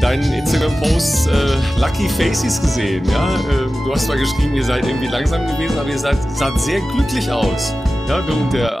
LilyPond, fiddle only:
\new Staff \with { instrumentName = "Fiddle" } { \time 4/4 \key fis \minor \tempo 4 = 138 g''8 fis''8 e''8 dis''8 d''8 c''8 cis''4~ | cis''4 r2 c'''4 | r8 c'''8 a''8 c'''8 a''8 g''8 a''8 g''8 | fis''8 cis''4 r4 cis'''4 b''8 |
a''8 fis''8 e''8 cis''8 cis''2 | }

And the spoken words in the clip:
deinen Instagram-Posts äh, Lucky Faces gesehen. Ja, äh, du hast zwar geschrieben, ihr seid irgendwie langsam gewesen, aber ihr seid saht sehr glücklich aus. Ja, du und der